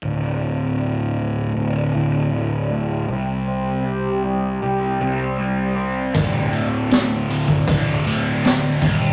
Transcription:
<<
  \new Staff \with { instrumentName = "Distorted electric guitar" } { \clef bass \time 4/4 \tempo 4 = 79 d,8 a,8 d8 d,8 d8 a,8 d,8 a,8 | c8 c'8 g'8 g8 g'8 c'8 g8 c'8 | d,8 a,8 d8 d,8 d8 a,8 d,8 ees,8 | }
  \new Staff \with { instrumentName = "Picked electric bass" } { \clef bass \time 4/4 d,,2 d,,8 d,,4. | c,2 c,8 c,4. | d,,2 d,,8 d,,4 ees,,8 | }
  \new DrumStaff \with { instrumentName = "Drums" } \drummode { \time 4/4 r4 r4 r4 r4 | r4 r4 r4 r4 | <hho bd>8 hho8 <hho sn>8 hho16 bd16 <hho bd>8 hho8 <hho sn>8 <hho bd>8 | }
>>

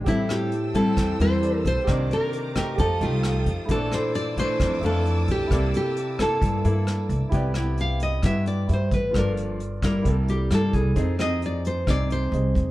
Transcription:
<<
  \new Staff \with { instrumentName = "Violin section" } { \time 4/4 \key c \mixolydian \tempo 4 = 132 << { <g'' a'' e'''>1 | <bes'' d'''>2 <f'' g'' ees'''>2 | <a'' d''' e'''>1~ | <a'' d''' e'''>1 |
\key c \major r1 | r1 | r1 | } \\ { c''1~ | c''2 a'2 | c''1 | bes1 |
r1 | r1 | r1 | } >> }
  \new Staff \with { instrumentName = "Grand piano" } { \time 4/4 \key c \mixolydian <g' a' c'' e''>2. <g' a' c'' d''>4 | <ees' g' bes' d''>2 <g' a' c'' ees''>2 | <e' a' c'' d''>2~ <e' a' c'' d''>8 <a' c'' e'' f''>4. | <e' a' d''>2~ <e' a' d''>8 <e' a' e''>4. |
\key c \major <e' g' b' d''>2. <e' g' b' e''>4 | <f' a' bes' d''>2 <e' g' bes' d''>2 | <aes' c'' ees''>2. <aes' c'' ees''>4 | }
  \new Staff \with { instrumentName = "Nylon-string guitar" } { \time 4/4 \key c \mixolydian e'8 g'4 a'4 c''4 c''8~ | c''8 bes'4 bes'8 a'8 f'4 r8 | a'8 c''8 d''8 c''4 a'4 g'8~ | g'8 g'4 a'2 r8 |
\key c \major r4 f''8 ees''8 e''8 d''8 c''8 b'8 | bes'8 r4 bes'8 a'8 g'8 a'8 aes'8~ | aes'8 ees''8 d''8 c''8 d''8 c''4. | }
  \new Staff \with { instrumentName = "Nylon-string guitar" } { \time 4/4 \key c \mixolydian << { <g c' e'>4 r8 <g c' e'>4 <g c' e'>4. | <ees bes d'>4. <a ees' g'>4 <a ees' g'>4. | <e a d'>4. <e a d'>4 <e a d'>4. | <bes e' a'>4 r8 <bes e' a'>4 <bes e' a'>4. |
\key c \major <b e' g'>8 <b e' g'>4. <b e' g'>2 | <f bes d'>4 r8 <g bes e'>4. <g bes e'>4 | <c' ees' aes'>8 <c' ees' aes'>4. <c' ees' aes'>2 | } \\ { a,2 e2 | c2 f2 | bes,2 f,2 | c2 g,2 |
c2 g,2 | g,2 c2 | f2 c2 | } >> }
  \new Staff \with { instrumentName = "Upright bass" } { \clef bass \time 4/4 \key c \mixolydian a,,8 r4. e,8 e,4 b,,16 r16 | c,8 r4. f,8 c,4 f,16 r16 | bes,,8 r4. f,8 f,4 bes,,16 r16 | c,8 r4. g,8 g,4 c,16 r16 |
\key c \major c,2 g,4 g,8 a,,8 | g,,2 c,4 g,8 c,8 | f,2 c,4 c,8 f,8 | }
  \new DrumStaff \with { instrumentName = "Drums" } \drummode { \time 4/4 <hh bd>8 <hh ss>8 hh8 <hh bd>8 <hh bd ss>8 hh8 hh8 <hh bd>8 | <hh bd ss>8 hh8 hh8 <hh bd ss>8 <hh bd>8 hh8 <hh ss>8 <hh bd>8 | <hh bd>8 <hh ss>8 hh8 <hh bd>8 <hh bd ss>8 hh8 hh8 <hh bd>8 | <hh bd ss>8 hh8 hh8 <hh bd ss>8 <hh bd>8 hh8 <hh ss>8 <hh bd>8 |
<hh bd>8 <hh ss>8 hh8 hh8 <hh bd ss>8 hh8 hh8 <hh bd>8 | <hh bd ss>8 hh8 hh8 <hh bd ss>8 <hh bd>8 hh8 <hh ss>8 <hh bd>8 | <hh bd>8 <hh ss>8 hh8 hh8 <hh bd ss>8 hh8 hh8 <hh bd>8 | }
>>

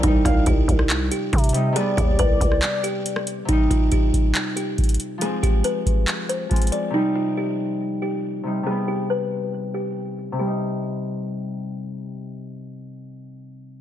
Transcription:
<<
  \new Staff \with { instrumentName = "Soft synth lead" } { \time 4/4 \key c \minor \tempo 4 = 139 r8 f''8 r2 r8 ees''8 | d''1 | r1 | r1 |
r1 | r1 | r1 | r1 | }
  \new Staff \with { instrumentName = "Kalimba" } { \time 4/4 \key c \minor ees'8 f'8 g'4. g'4. | aes'8 g'8 b'4. g'4. | ees'8 f'8 g'4. g'4. | aes'8 g'8 b'4. c''4 d''8 |
ees'8 f'8 g'4. g'4. | aes'8 g'8 b'4. g'4. | g'2. r4 | r1 | }
  \new Staff \with { instrumentName = "Harp" } { \clef bass \time 4/4 \key c \minor <c g ees'>2.~ <c g ees'>8 <c g ees'>8 | <c g b>1 | <c g ees'>1 | <f aes c'>2. <f aes c'>4 |
<c g ees'>2.~ <c g ees'>8 <c g ees'>8 | <c g b>1 | <c g ees'>1~ | <c g ees'>1 | }
  \new Staff \with { instrumentName = "808-style bass" } { \clef bass \time 4/4 \key c \minor c,8 c,8 c,8 c,4 r8 c4 | r8 ees,8 c,8 c,8 r2 | r1 | r1 |
r1 | r1 | r1 | r1 | }
  \new DrumStaff \with { instrumentName = "Drums" } \drummode { \time 4/4 <hh bd>8 <hh bd ss>8 <hh bd>8 <hh bd>16 ss16 <hc hh>8 hh8 <hh bd>32 hh32 hh32 hh32 hh8 | hh8 <hh bd>8 <hh bd>8 <hh bd>16 ss16 <hc hh>8 hh8 hh16 ss16 hh8 | <hh bd>8 <hh bd>8 <hh bd>8 <hh bd>8 <hc hh>8 hh8 <hh bd>32 hh32 hh32 hh32 hh8 | hh8 <hh bd>8 hh8 <hh bd>8 <hc hh>8 hh8 <hh bd>32 hh32 hh32 hh32 hh8 |
r4 r4 r4 r4 | r4 r4 r4 r4 | r4 r4 r4 r4 | r4 r4 r4 r4 | }
>>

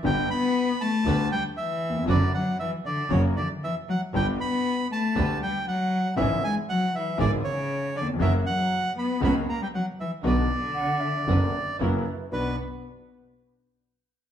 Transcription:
<<
  \new Staff \with { instrumentName = "Bandoneon" } { \time 4/4 \key b \minor \tempo 4 = 118 g''8 b''4 a''4 g''8 e''4 | d''8 fis''8 e''8 d''8 cis''8 d''8 e''8 fis''8 | g''8 b''4 a''4 g''8 fis''4 | e''8 gis''8 fis''8 e''8 d''8 cis''4 d''8 |
e''8 fis''4 b''8 b''8 ais''16 g''16 fis''8 e''8 | d''2. r4 | b'8 r2. r8 | }
  \new Staff \with { instrumentName = "Flute" } { \time 4/4 \key b \minor r1 | r1 | r1 | r1 |
r1 | r4 fis''8 e''8 d''4 b'4 | d''8 r2. r8 | }
  \new Staff \with { instrumentName = "String section" } { \time 4/4 \key b \minor <d' g' b'>8 r4. <d' g' b'>8 r4. | <d' fis' b'>8 r4. <cis' fis' ais'>8 r4. | <d' g' b'>8 r4. <d' g' b'>8 r4. | <cis' e' gis'>8 r4. <cis' e' gis'>8 r4. |
<cis' fis' ais'>8 r4. <cis' fis' ais'>8 r4. | <d' fis' b'>8 r4. <d' fis' b'>8 r8 <e' fis' ais'>8 r8 | <d' fis' b'>8 r2. r8 | }
  \new Staff \with { instrumentName = "Cello" } { \clef bass \time 4/4 \key b \minor g8 b4 a4 g8 e4 | d8 fis8 e8 d8 cis8 d8 e8 fis8 | g8 b4 a4 g8 fis4 | e8 gis8 fis8 e8 d8 cis4 d8 |
e8 fis4 b8 b8 ais16 g16 fis8 e8 | d2. r4 | b8 r2. r8 | }
  \new Staff \with { instrumentName = "Grand piano" } { \clef bass \time 4/4 \key b \minor <g,, g, d g b g'>8 r4. <d, d g b g'>8 r4 r32 dis,32 e,32 eis,32 | <fis, d fis b fis'>8 r4. <fis, cis fis ais fis'>8 r4. | <g,, g, d g b g'>8 r4. <d, d g b g'>8 r4. | <gis,, gis, cis gis b e'>8 r4. <gis,, gis, cis gis b e'>8 r4 r32 dis,32 e,32 eis,32 |
<fis, cis fis ais fis'>8 r4. <cis, cis fis ais fis'>8 r4. | <b,, b, d fis b fis'>8 r4. <fis,, fis, d fis b fis'>8 r8 <fis, cis fis ais e'>8 r8 | <b,, b d' fis'>8 r2. r8 | }
  \new Staff \with { instrumentName = "Double bass" } { \clef bass \time 4/4 \key b \minor g,,8 r4. d,8 r4. | fis,,8 r4. fis,,8 r4. | g,,8 r4. d,8 r4. | gis,,8 r4. gis,,8 r4. |
fis,,8 r4. cis,8 r4. | b,,8 r4. fis,,8 r8 fis,,8 r8 | b,,8 r2. r8 | }
>>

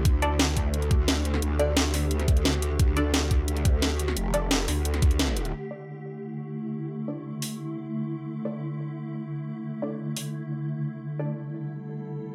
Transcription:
<<
  \new Staff \with { instrumentName = "Synth stab" } { \time 4/4 \key c \mixolydian \tempo 4 = 175 r8 <d' a' d''>8 r2. | r8 <d' a' d''>8 r2. | r8 <d' a' d''>8 r2. | r8 <d' a' d''>8 r2. |
r8 <d' a' d''>8 r2. | r8 <d' a' d''>8 r2. | r8 <d' a' d''>8 r2. | r8 <d' a' d''>8 r2. |
r8 <d' a' d''>8 r2. | }
  \new Staff \with { instrumentName = "Synth drone" } { \time 4/4 \key c \mixolydian << { <a g'>1~ | <a g'>1~ | <a g'>1~ | <a g'>1 |
<a e'>1~ | <a e'>1~ | <a e'>1~ | <a e'>1 |
<g a'>1 | } \\ { d1~ | d1~ | d1~ | d1 |
d1~ | d1~ | d1~ | d1~ |
d1 | } >> }
  \new Staff \with { instrumentName = "Wobble bass" } { \clef bass \time 4/4 \key c \mixolydian d,1 | d,1 | d,1 | f,,4. d,2~ d,8 |
r1 | r1 | r1 | r1 |
r1 | }
  \new DrumStaff \with { instrumentName = "Drums" } \drummode { \time 4/4 <hh bd>8 hh8 <hh sn>8 <hh bd>8 hh16 hh16 <hh bd>8 <hh sn>8 hh16 sn16 | hh8 hh8 <hh sn>8 <hho sn>8 hh16 <hh sn>16 <hh bd>16 hh16 <hh sn>16 sn16 hh8 | <hh bd>8 hh8 <hh sn>8 <hh bd>8 hh16 hh16 <hh bd>8 <hh sn>8 hh16 sn16 | hh8 hh8 <hh sn>8 <hho sn>8 hh16 <hh sn>16 <hh bd>16 hh16 <hh sn>16 sn16 hh16 hh16 |
r4 r4 r4 r4 | r4 r8 hho8 r4 r4 | r4 r4 r4 r4 | r4 r8 hho8 r4 r4 |
r4 r4 r4 r4 | }
>>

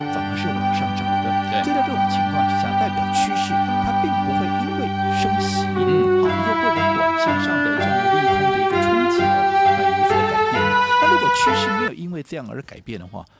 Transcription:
<<
  \new Staff \with { instrumentName = "Violin" } { \time 12/8 \key g \major \tempo 4. = 39 g'1~ g'8 g''4 fis''8 | e''4 d''8 g''4 f''8 g''4 a''8 b''4 a''8 | }
  \new Staff \with { instrumentName = "Violin" } { \time 12/8 \key g \major g''1~ g''4~ g''16 r8. | f''8 f''8 f''8 f''8 f''8 f''8 f''8 f''8 f''8 f''8 f''8 f''8 | }
  \new Staff \with { instrumentName = "Viola" } { \time 12/8 \key g \major d'8 b8 d'8 b8 d'8 b8 d'8 b8 d'8 g'4 fis'8 | e'4 d'8 g'4 f'8 g'4 a'8 b'4 a'8 | }
  \new Staff \with { instrumentName = "Cello" } { \clef bass \time 12/8 \key g \major g,4. g,4. g,4. g,4. | g,8 g,8 g,8 g,8 g,8 g,8 g,8 g,8 g,8 g,8 g,8 g,8 | }
>>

